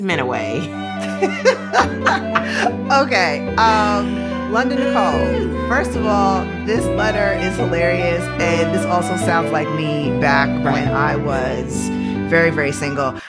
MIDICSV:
0, 0, Header, 1, 5, 480
1, 0, Start_track
1, 0, Key_signature, 1, "major"
1, 0, Tempo, 419287
1, 144, Time_signature, 4, 2, 24, 8
1, 4943, Tempo, 409556
1, 12623, Tempo, 430725
1, 15211, End_track
2, 0, Start_track
2, 0, Title_t, "Violin"
2, 0, Program_c, 0, 40
2, 134, Note_on_c, 0, 71, 56
2, 226, Note_off_c, 0, 71, 0
2, 377, Note_on_c, 0, 76, 51
2, 624, Note_on_c, 0, 74, 45
2, 642, Note_off_c, 0, 76, 0
2, 858, Note_off_c, 0, 74, 0
2, 865, Note_on_c, 0, 78, 56
2, 1108, Note_on_c, 0, 76, 52
2, 1125, Note_off_c, 0, 78, 0
2, 1335, Note_off_c, 0, 76, 0
2, 1342, Note_on_c, 0, 74, 53
2, 1434, Note_off_c, 0, 74, 0
2, 1574, Note_on_c, 0, 74, 53
2, 1666, Note_off_c, 0, 74, 0
2, 1948, Note_on_c, 0, 76, 48
2, 2043, Note_off_c, 0, 76, 0
2, 2050, Note_on_c, 0, 74, 61
2, 2142, Note_off_c, 0, 74, 0
2, 2301, Note_on_c, 0, 72, 55
2, 2393, Note_off_c, 0, 72, 0
2, 2536, Note_on_c, 0, 76, 64
2, 2785, Note_on_c, 0, 74, 52
2, 2802, Note_off_c, 0, 76, 0
2, 3027, Note_on_c, 0, 71, 55
2, 3044, Note_off_c, 0, 74, 0
2, 3260, Note_off_c, 0, 71, 0
2, 3267, Note_on_c, 0, 72, 57
2, 3358, Note_off_c, 0, 72, 0
2, 3500, Note_on_c, 0, 71, 55
2, 3854, Note_off_c, 0, 71, 0
2, 3865, Note_on_c, 0, 74, 46
2, 3979, Note_on_c, 0, 67, 60
2, 3996, Note_off_c, 0, 74, 0
2, 4220, Note_on_c, 0, 72, 56
2, 4237, Note_off_c, 0, 67, 0
2, 4469, Note_on_c, 0, 71, 50
2, 4486, Note_off_c, 0, 72, 0
2, 4691, Note_off_c, 0, 71, 0
2, 4698, Note_on_c, 0, 74, 61
2, 4941, Note_on_c, 0, 72, 55
2, 4959, Note_off_c, 0, 74, 0
2, 5173, Note_off_c, 0, 72, 0
2, 5180, Note_on_c, 0, 71, 58
2, 5417, Note_off_c, 0, 71, 0
2, 5426, Note_on_c, 0, 71, 60
2, 5788, Note_on_c, 0, 72, 52
2, 5805, Note_off_c, 0, 71, 0
2, 5884, Note_on_c, 0, 71, 69
2, 5901, Note_off_c, 0, 72, 0
2, 6129, Note_off_c, 0, 71, 0
2, 6137, Note_on_c, 0, 69, 58
2, 6231, Note_off_c, 0, 69, 0
2, 6369, Note_on_c, 0, 72, 69
2, 6617, Note_on_c, 0, 71, 59
2, 6635, Note_off_c, 0, 72, 0
2, 6856, Note_on_c, 0, 67, 64
2, 6874, Note_off_c, 0, 71, 0
2, 7092, Note_off_c, 0, 67, 0
2, 7099, Note_on_c, 0, 69, 66
2, 7336, Note_on_c, 0, 67, 62
2, 7354, Note_off_c, 0, 69, 0
2, 7697, Note_off_c, 0, 67, 0
2, 7711, Note_on_c, 0, 71, 55
2, 7819, Note_on_c, 0, 73, 77
2, 7837, Note_off_c, 0, 71, 0
2, 8065, Note_on_c, 0, 78, 71
2, 8082, Note_off_c, 0, 73, 0
2, 8296, Note_on_c, 0, 76, 73
2, 8313, Note_off_c, 0, 78, 0
2, 8526, Note_off_c, 0, 76, 0
2, 8533, Note_on_c, 0, 79, 74
2, 8627, Note_off_c, 0, 79, 0
2, 8776, Note_on_c, 0, 78, 66
2, 8870, Note_off_c, 0, 78, 0
2, 9007, Note_on_c, 0, 76, 74
2, 9246, Note_off_c, 0, 76, 0
2, 9253, Note_on_c, 0, 78, 75
2, 9346, Note_off_c, 0, 78, 0
2, 9496, Note_on_c, 0, 74, 66
2, 9729, Note_off_c, 0, 74, 0
2, 9736, Note_on_c, 0, 71, 78
2, 9974, Note_on_c, 0, 76, 72
2, 9992, Note_off_c, 0, 71, 0
2, 10201, Note_off_c, 0, 76, 0
2, 10208, Note_on_c, 0, 74, 72
2, 10302, Note_off_c, 0, 74, 0
2, 10454, Note_on_c, 0, 78, 77
2, 10681, Note_on_c, 0, 76, 68
2, 10699, Note_off_c, 0, 78, 0
2, 10917, Note_off_c, 0, 76, 0
2, 10924, Note_on_c, 0, 74, 69
2, 11017, Note_off_c, 0, 74, 0
2, 11164, Note_on_c, 0, 72, 62
2, 11396, Note_off_c, 0, 72, 0
2, 11403, Note_on_c, 0, 76, 65
2, 11633, Note_off_c, 0, 76, 0
2, 11640, Note_on_c, 0, 71, 74
2, 11883, Note_off_c, 0, 71, 0
2, 11890, Note_on_c, 0, 76, 68
2, 12129, Note_on_c, 0, 74, 58
2, 12147, Note_off_c, 0, 76, 0
2, 12377, Note_on_c, 0, 78, 66
2, 12394, Note_off_c, 0, 74, 0
2, 12618, Note_on_c, 0, 76, 58
2, 12635, Note_off_c, 0, 78, 0
2, 12842, Note_off_c, 0, 76, 0
2, 12849, Note_on_c, 0, 72, 57
2, 12938, Note_off_c, 0, 72, 0
2, 13085, Note_on_c, 0, 71, 55
2, 13320, Note_off_c, 0, 71, 0
2, 13325, Note_on_c, 0, 69, 44
2, 13414, Note_off_c, 0, 69, 0
2, 13564, Note_on_c, 0, 69, 58
2, 14052, Note_on_c, 0, 67, 46
2, 14069, Note_off_c, 0, 69, 0
2, 15021, Note_off_c, 0, 67, 0
2, 15211, End_track
3, 0, Start_track
3, 0, Title_t, "Grand piano"
3, 0, Program_c, 1, 0
3, 123, Note_on_c, 1, 43, 36
3, 129, Note_on_c, 1, 62, 28
3, 134, Note_on_c, 1, 67, 31
3, 139, Note_on_c, 1, 74, 28
3, 375, Control_c, 1, 64, 127
3, 2013, Note_off_c, 1, 43, 0
3, 2016, Note_off_c, 1, 62, 0
3, 2018, Note_off_c, 1, 67, 0
3, 2021, Note_off_c, 1, 74, 0
3, 2057, Note_on_c, 1, 42, 36
3, 2060, Note_on_c, 1, 62, 31
3, 2067, Note_on_c, 1, 69, 30
3, 2073, Note_on_c, 1, 72, 29
3, 2090, Control_c, 1, 64, 0
3, 2299, Control_c, 1, 64, 127
3, 2999, Note_off_c, 1, 42, 0
3, 3000, Note_off_c, 1, 62, 0
3, 3004, Note_off_c, 1, 69, 0
3, 3007, Note_off_c, 1, 72, 0
3, 3019, Note_on_c, 1, 43, 39
3, 3020, Note_on_c, 1, 62, 31
3, 3028, Note_on_c, 1, 67, 31
3, 3036, Note_on_c, 1, 71, 33
3, 3054, Control_c, 1, 64, 0
3, 3251, Control_c, 1, 64, 127
3, 3949, Note_off_c, 1, 43, 0
3, 3949, Note_off_c, 1, 62, 0
3, 3954, Note_off_c, 1, 67, 0
3, 3958, Note_off_c, 1, 71, 0
3, 3969, Note_on_c, 1, 40, 40
3, 3975, Note_on_c, 1, 64, 31
3, 3984, Note_on_c, 1, 67, 31
3, 3985, Note_on_c, 1, 71, 33
3, 4009, Control_c, 1, 64, 0
3, 4227, Control_c, 1, 64, 127
3, 5844, Note_off_c, 1, 40, 0
3, 5847, Note_off_c, 1, 64, 0
3, 5852, Note_off_c, 1, 67, 0
3, 5852, Note_off_c, 1, 71, 0
3, 5879, Note_on_c, 1, 39, 40
3, 5885, Note_on_c, 1, 66, 36
3, 5890, Note_on_c, 1, 69, 35
3, 5896, Note_on_c, 1, 71, 35
3, 5922, Control_c, 1, 64, 0
3, 6092, Control_c, 1, 64, 127
3, 6819, Note_off_c, 1, 39, 0
3, 6822, Note_off_c, 1, 66, 0
3, 6825, Note_off_c, 1, 69, 0
3, 6828, Note_off_c, 1, 71, 0
3, 6842, Note_on_c, 1, 40, 47
3, 6849, Note_on_c, 1, 64, 39
3, 6855, Note_on_c, 1, 67, 38
3, 6862, Note_on_c, 1, 71, 38
3, 6880, Control_c, 1, 64, 0
3, 7089, Control_c, 1, 64, 127
3, 7781, Note_off_c, 1, 40, 0
3, 7784, Note_off_c, 1, 64, 0
3, 7787, Note_off_c, 1, 67, 0
3, 7791, Note_off_c, 1, 71, 0
3, 7797, Note_on_c, 1, 34, 45
3, 7809, Note_on_c, 1, 64, 37
3, 7811, Note_on_c, 1, 66, 41
3, 7818, Note_on_c, 1, 73, 37
3, 7843, Control_c, 1, 64, 0
3, 8018, Control_c, 1, 64, 127
3, 8739, Note_off_c, 1, 34, 0
3, 8745, Note_off_c, 1, 64, 0
3, 8745, Note_off_c, 1, 66, 0
3, 8750, Note_off_c, 1, 73, 0
3, 8754, Note_on_c, 1, 35, 52
3, 8756, Note_on_c, 1, 62, 39
3, 8762, Note_on_c, 1, 66, 41
3, 8771, Note_on_c, 1, 71, 39
3, 8802, Control_c, 1, 64, 0
3, 8956, Control_c, 1, 64, 127
3, 9697, Note_off_c, 1, 35, 0
3, 9698, Note_off_c, 1, 62, 0
3, 9701, Note_off_c, 1, 66, 0
3, 9706, Note_off_c, 1, 71, 0
3, 9712, Note_on_c, 1, 44, 47
3, 9718, Note_on_c, 1, 62, 38
3, 9723, Note_on_c, 1, 64, 37
3, 9729, Note_on_c, 1, 71, 37
3, 9762, Control_c, 1, 64, 0
3, 9974, Control_c, 1, 64, 127
3, 10650, Note_off_c, 1, 44, 0
3, 10653, Note_off_c, 1, 62, 0
3, 10656, Note_off_c, 1, 64, 0
3, 10659, Note_off_c, 1, 71, 0
3, 10673, Note_on_c, 1, 45, 48
3, 10682, Note_on_c, 1, 60, 38
3, 10685, Note_on_c, 1, 64, 40
3, 10694, Note_on_c, 1, 69, 41
3, 10713, Control_c, 1, 64, 0
3, 10919, Control_c, 1, 64, 127
3, 11609, Note_off_c, 1, 45, 0
3, 11614, Note_off_c, 1, 60, 0
3, 11615, Note_off_c, 1, 64, 0
3, 11620, Note_off_c, 1, 69, 0
3, 11630, Note_on_c, 1, 35, 44
3, 11633, Note_on_c, 1, 59, 39
3, 11642, Note_on_c, 1, 62, 38
3, 11646, Note_on_c, 1, 67, 40
3, 11672, Control_c, 1, 64, 0
3, 11885, Control_c, 1, 64, 127
3, 12581, Note_off_c, 1, 35, 0
3, 12583, Note_off_c, 1, 59, 0
3, 12587, Note_off_c, 1, 62, 0
3, 12590, Note_off_c, 1, 67, 0
3, 12601, Note_on_c, 1, 36, 44
3, 12608, Note_on_c, 1, 57, 35
3, 12613, Note_on_c, 1, 64, 35
3, 12617, Note_on_c, 1, 69, 33
3, 12641, Control_c, 1, 64, 0
3, 12810, Control_c, 1, 64, 127
3, 13062, Note_off_c, 1, 57, 0
3, 13065, Note_off_c, 1, 36, 0
3, 13071, Note_off_c, 1, 64, 0
3, 13073, Note_off_c, 1, 69, 0
3, 13075, Note_on_c, 1, 38, 35
3, 13079, Note_on_c, 1, 57, 30
3, 13088, Note_on_c, 1, 62, 29
3, 13092, Note_on_c, 1, 66, 32
3, 13108, Control_c, 1, 64, 0
3, 13287, Control_c, 1, 64, 127
3, 13545, Note_off_c, 1, 38, 0
3, 13548, Note_off_c, 1, 57, 0
3, 13551, Note_off_c, 1, 62, 0
3, 13554, Note_off_c, 1, 66, 0
3, 13554, Note_on_c, 1, 43, 34
3, 13559, Note_on_c, 1, 59, 29
3, 13568, Note_on_c, 1, 62, 28
3, 13571, Note_on_c, 1, 67, 31
3, 13587, Control_c, 1, 64, 0
3, 13769, Control_c, 1, 64, 127
3, 14023, Note_off_c, 1, 43, 0
3, 14027, Note_off_c, 1, 59, 0
3, 14030, Note_off_c, 1, 62, 0
3, 14039, Note_off_c, 1, 67, 0
3, 14040, Note_on_c, 1, 43, 37
3, 14044, Note_on_c, 1, 59, 29
3, 14047, Note_on_c, 1, 62, 29
3, 14056, Note_on_c, 1, 67, 30
3, 15211, Note_off_c, 1, 43, 0
3, 15211, Note_off_c, 1, 59, 0
3, 15211, Note_off_c, 1, 62, 0
3, 15211, Note_off_c, 1, 67, 0
3, 15211, End_track
4, 0, Start_track
4, 0, Title_t, "Viola"
4, 0, Program_c, 2, 41
4, 150, Note_on_c, 2, 62, 43
4, 2081, Note_on_c, 2, 60, 38
4, 2098, Note_off_c, 2, 62, 0
4, 3043, Note_on_c, 2, 59, 43
4, 3060, Note_off_c, 2, 60, 0
4, 6849, Note_off_c, 2, 59, 0
4, 6856, Note_on_c, 2, 59, 50
4, 7797, Note_off_c, 2, 59, 0
4, 7823, Note_on_c, 2, 64, 50
4, 8782, Note_on_c, 2, 62, 56
4, 8799, Note_off_c, 2, 64, 0
4, 10698, Note_on_c, 2, 60, 53
4, 10716, Note_off_c, 2, 62, 0
4, 11655, Note_on_c, 2, 59, 50
4, 11673, Note_off_c, 2, 60, 0
4, 12620, Note_on_c, 2, 57, 46
4, 12637, Note_off_c, 2, 59, 0
4, 13567, Note_off_c, 2, 57, 0
4, 13576, Note_on_c, 2, 59, 36
4, 14000, Note_off_c, 2, 59, 0
4, 14062, Note_on_c, 2, 59, 39
4, 14151, Note_off_c, 2, 59, 0
4, 14294, Note_on_c, 2, 64, 46
4, 14549, Note_on_c, 2, 62, 40
4, 14566, Note_off_c, 2, 64, 0
4, 14784, Note_on_c, 2, 66, 43
4, 14801, Note_off_c, 2, 62, 0
4, 15024, Note_on_c, 2, 64, 40
4, 15041, Note_off_c, 2, 66, 0
4, 15211, Note_off_c, 2, 64, 0
4, 15211, End_track
5, 0, Start_track
5, 0, Title_t, "Cello"
5, 0, Program_c, 3, 42
5, 151, Note_on_c, 3, 55, 38
5, 2027, Note_off_c, 3, 55, 0
5, 2075, Note_on_c, 3, 57, 39
5, 3042, Note_on_c, 3, 55, 41
5, 3059, Note_off_c, 3, 57, 0
5, 5899, Note_off_c, 3, 55, 0
5, 5906, Note_on_c, 3, 57, 48
5, 6860, Note_on_c, 3, 55, 45
5, 6878, Note_off_c, 3, 57, 0
5, 7813, Note_off_c, 3, 55, 0
5, 7820, Note_on_c, 3, 54, 52
5, 9692, Note_off_c, 3, 54, 0
5, 9736, Note_on_c, 3, 52, 53
5, 11609, Note_off_c, 3, 52, 0
5, 11654, Note_on_c, 3, 55, 50
5, 12620, Note_on_c, 3, 52, 41
5, 12637, Note_off_c, 3, 55, 0
5, 13092, Note_on_c, 3, 54, 42
5, 13109, Note_off_c, 3, 52, 0
5, 13573, Note_on_c, 3, 55, 41
5, 13590, Note_off_c, 3, 54, 0
5, 15211, Note_off_c, 3, 55, 0
5, 15211, End_track
0, 0, End_of_file